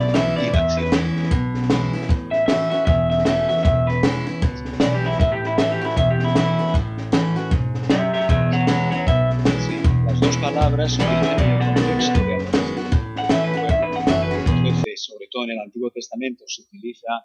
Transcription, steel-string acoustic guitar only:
Already playing: B2
0.14 E3 G#3 C#4 E4
0.38 C#4 E4
0.53 E2
0.92 E3 G#3 C#4 E4
1.31 B2
1.70 E3 G#3 C#4 E4
1.93 C#4 E4
2.10 A2
2.48 E3 A3 C#4 F#4
2.71 C#4 F#4
2.87 E2
3.26 E3 A3 C#4 F#4
3.49 C#4 F#4
3.65 E2
4.03 E3 G#3 C#4 E4
4.27 C#4 E4
4.42 B2
4.82 E3 G#3 C#4 E4
5.21 A2
5.58 E3 A3 C#4 F#4
5.81 C#4 F#4
5.97 E2
6.36 E3 A3 C#4 F#4
6.59 C#4 F#4
6.75 A2
7.12 E3 A3 C#4 F#4
7.36 C#4 F#4
7.51 G#2
7.90 F#2
8.29 E2
8.67 E3 G#3 C#4 E4
8.92 C#4 E4
9.08 B2
9.45 E3 G#3 C#4 E4
9.69 C#4 E4
9.84 E2
10.22 E3 G#3 C#4 E4
10.46 C#4 E4
10.62 B2
11.00 E3 G#3 C#4 E4
11.23 C#4 E4
11.38 B2
11.77 D#3 G#3 B3 F#4
11.99 B3 F#4
12.15 F#2
12.53 D#3 G#3 B3 F#4
12.77 B3 F#4
12.92 A2
13.29 E3 A3 C#4 F#4
13.54 C#4 F#4
13.69 E2
14.07 E3 A3 C#4 F#4
14.31 C#4 F#4
14.47 E2

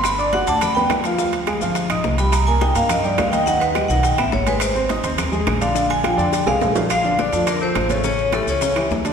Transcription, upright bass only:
Already playing: G1
0.47 D2
0.90 D2
1.61 G1
1.90 A#1
2.04 C2
2.75 G2
3.18 D#2
3.89 B1
4.18 A1
4.32 G#1
5.04 D#2
5.47 A#1
6.18 F2
6.47 C2
6.61 A#1
7.32 F2
7.75 A1
8.47 C#2
8.90 D2

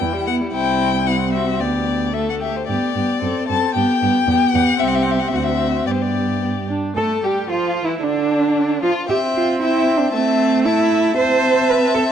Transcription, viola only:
0.00 E3
0.13 G3
0.27 B3
0.41 G3
0.54 C4
1.07 C4
1.61 B3
2.14 A3
2.68 B3
2.95 B3
3.21 C4
3.48 C4
3.75 B3
4.02 B3
4.27 B3
4.53 B3
4.78 C4
5.32 C4
5.86 B3
6.41 B3
6.68 D4
6.97 A3
7.24 G3
7.50 F3
7.84 E3
8.02 D3
8.82 F3
9.10 C4
10.13 A3
11.17 C4

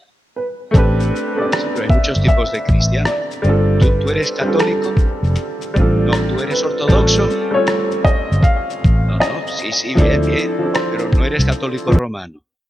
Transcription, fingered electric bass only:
0.75 A1
2.16 G1
2.69 A1
3.44 G1
5.23 F1
5.77 A1
6.90 A1
8.32 G1
8.85 A1
9.98 D2
11.39 C2
11.93 E2

